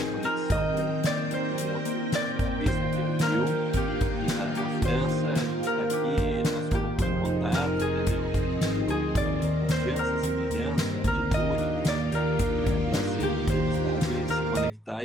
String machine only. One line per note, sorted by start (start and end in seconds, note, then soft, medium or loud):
0.00 0.48 F3 medium
0.00 0.48 C4 medium
0.00 0.48 D#4 medium
0.00 0.48 G#4 medium
0.00 11.28 G5 medium
0.50 6.95 D#3 medium
0.50 2.64 C4 medium
0.50 2.64 A#4 medium
2.65 6.94 A#3 medium
2.65 6.94 F4 medium
6.98 9.13 F3 medium
6.98 11.27 C4 medium
6.98 9.13 D#4 medium
6.98 9.13 G#4 medium
9.15 14.70 D#3 medium
9.15 11.29 A#4 medium
11.30 14.70 A#3 medium
11.30 14.70 F4 medium
11.30 14.70 G4 medium